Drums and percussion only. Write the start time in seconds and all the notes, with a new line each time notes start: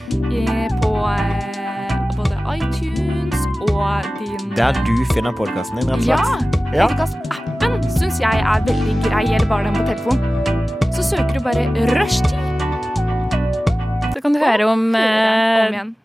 0.11 closed hi-hat
0.47 closed hi-hat
0.69 closed hi-hat
0.82 kick, cross-stick, closed hi-hat
1.18 closed hi-hat
1.41 closed hi-hat
1.54 closed hi-hat
1.90 closed hi-hat
2.12 closed hi-hat
2.25 kick, cross-stick, closed hi-hat
2.60 closed hi-hat
2.83 closed hi-hat
2.96 closed hi-hat
3.32 closed hi-hat
3.54 closed hi-hat
3.67 kick, cross-stick, closed hi-hat
4.03 closed hi-hat
4.26 closed hi-hat
4.39 closed hi-hat
4.74 closed hi-hat
4.97 closed hi-hat
5.10 kick, cross-stick, closed hi-hat
5.45 closed hi-hat
5.67 closed hi-hat
5.81 closed hi-hat
6.17 closed hi-hat
6.40 closed hi-hat
6.53 kick, cross-stick, closed hi-hat
6.89 closed hi-hat
7.11 closed hi-hat
7.24 closed hi-hat, high tom
7.47 high tom
7.60 closed hi-hat
7.83 closed hi-hat, mid tom
7.96 kick, closed hi-hat, mid tom
8.32 closed hi-hat, floor tom
8.54 closed hi-hat, floor tom
8.68 closed hi-hat, crash
9.04 closed hi-hat
9.26 closed hi-hat
9.39 kick, cross-stick, closed hi-hat
9.75 closed hi-hat
9.98 closed hi-hat
10.11 closed hi-hat
10.46 closed hi-hat
10.68 closed hi-hat
10.81 kick, cross-stick, closed hi-hat
11.17 closed hi-hat
11.39 closed hi-hat
11.53 closed hi-hat
11.89 closed hi-hat
12.11 closed hi-hat
12.24 kick, cross-stick, closed hi-hat
12.59 closed hi-hat
12.83 closed hi-hat
12.96 closed hi-hat
13.31 closed hi-hat
13.53 closed hi-hat
13.67 kick, cross-stick, closed hi-hat
14.02 closed hi-hat